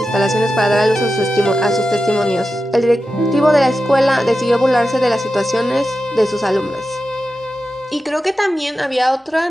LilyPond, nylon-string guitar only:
\new Staff \with { instrumentName = "Nylon-string guitar" } { \time 6/8 \key c \major \tempo 4. = 39 c16 b'16 a'16 b'16 g'16 b'16 g'16 b'16 g'16 b'16 g'16 b'16 | <c g e' g' c'' e''>2.~ | <c g e' g' c'' e''>2. | }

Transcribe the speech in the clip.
instalaciones para dar a luz a sus, a sus testimonios. El directivo de la escuela decidió burlarse de las situaciones de sus alumnas. Y creo que también había otra